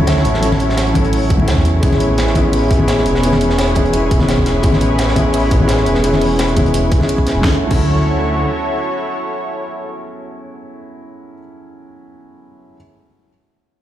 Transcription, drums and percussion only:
0.07 snare, closed hi-hat
0.17 snare
0.25 closed hi-hat
0.34 snare
0.42 closed hi-hat
0.51 snare, high conga
0.59 closed hi-hat
0.69 snare
0.77 snare, closed hi-hat
0.87 closed hi-hat
0.95 kick, closed hi-hat, high conga
1.04 closed hi-hat
1.13 closed hi-hat, open hi-hat
1.30 kick, closed hi-hat
1.40 high conga
1.48 snare, closed hi-hat
1.57 kick, snare
1.65 closed hi-hat
1.83 kick, closed hi-hat
1.92 snare, high conga
2.00 closed hi-hat
2.18 snare, closed hi-hat
2.27 snare
2.35 kick, closed hi-hat, high conga
2.53 closed hi-hat, open hi-hat
2.71 kick, closed hi-hat
2.80 high conga
2.88 snare, closed hi-hat
2.98 snare
3.06 closed hi-hat
3.15 snare
3.23 closed hi-hat
3.32 snare, high conga
3.41 closed hi-hat
3.50 snare
3.58 snare, closed hi-hat
3.67 closed hi-hat
3.75 kick, closed hi-hat, high conga
3.85 closed hi-hat
3.93 closed hi-hat
4.11 kick, closed hi-hat
4.20 snare, high conga
4.29 snare, closed hi-hat
4.38 kick
4.46 snare, closed hi-hat
4.63 kick, closed hi-hat
4.72 snare, high conga
4.81 closed hi-hat
4.98 snare, closed hi-hat
5.08 snare
5.16 kick, closed hi-hat, high conga
5.33 closed hi-hat, open hi-hat
5.51 kick, closed hi-hat
5.60 high conga
5.68 snare, closed hi-hat
5.77 snare
5.86 closed hi-hat
5.95 snare
6.04 closed hi-hat
6.13 snare, high conga
6.21 closed hi-hat, open hi-hat
6.39 snare, closed hi-hat
6.48 closed hi-hat
6.56 kick, closed hi-hat, high conga
6.66 closed hi-hat
6.74 closed hi-hat
6.91 kick, closed hi-hat
7.01 snare, high conga
7.09 closed hi-hat
7.18 kick
7.26 snare, closed hi-hat
7.44 kick, snare
7.71 kick, crash

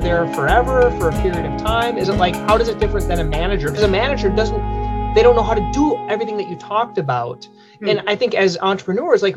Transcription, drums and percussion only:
0.00 cabasa
0.15 high conga
0.33 cabasa, low woodblock
0.49 cabasa
0.67 cabasa
0.82 low woodblock
1.00 high conga, cabasa
1.15 kick, cabasa
1.33 low conga, cabasa, low woodblock
1.67 low conga, cabasa
1.82 cabasa, low woodblock
2.00 high conga, cabasa
2.15 kick, low conga
2.34 cabasa, low woodblock
2.48 kick, snare, cabasa
2.67 cabasa
2.81 high conga, low woodblock
3.00 cabasa
3.15 cabasa
3.34 cabasa, low woodblock
3.67 high conga, cabasa
3.82 kick, snare

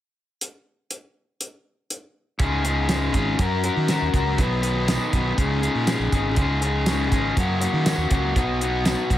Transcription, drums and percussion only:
0.41 closed hi-hat
0.91 closed hi-hat
1.41 closed hi-hat
1.90 closed hi-hat
2.39 kick, closed hi-hat
2.65 closed hi-hat
2.89 snare, closed hi-hat, tambourine
3.14 kick, closed hi-hat
3.39 kick, closed hi-hat
3.64 closed hi-hat
3.88 snare, closed hi-hat, tambourine
4.14 kick, closed hi-hat
4.38 kick, closed hi-hat
4.63 closed hi-hat
4.88 snare, closed hi-hat, tambourine
5.13 kick, closed hi-hat
5.38 kick, closed hi-hat
5.63 closed hi-hat
5.87 snare, closed hi-hat, tambourine
6.12 kick, closed hi-hat
6.36 kick, closed hi-hat
6.62 closed hi-hat
6.86 snare, closed hi-hat, tambourine
7.12 kick, closed hi-hat
7.37 kick, closed hi-hat
7.61 closed hi-hat
7.86 snare, closed hi-hat, tambourine
8.11 kick, closed hi-hat
8.36 kick, closed hi-hat
8.61 closed hi-hat
8.85 snare, closed hi-hat, tambourine
9.10 kick, closed hi-hat

